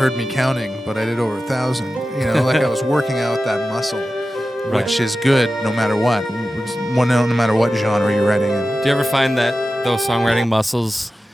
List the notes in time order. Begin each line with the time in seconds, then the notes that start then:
Already playing: G2 F4 G4 D5
0.00 D4
0.47 F4
0.95 D4 A#4
1.02 A4
1.11 A#4
1.95 C4 G4 C5
2.46 D4 G4 C5
2.93 G4 E5
3.89 D5
4.35 C5
4.82 A#3 A#4
5.32 D4 F4 A#4
5.77 F4
6.64 A#4
7.14 A#4
7.56 C3 A4 C5
8.03 A3 C4 G4
8.49 A3 G4 E5
9.39 E5
9.85 G4 G5
10.30 F3 F4 A5
10.39 G5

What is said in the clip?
heard me counting, but I did over a thousand. You know, like I was working out that muscle, Right. which is good no matter what, no no matter what genre you're writing in. Do you ever find that those songwriting muscles,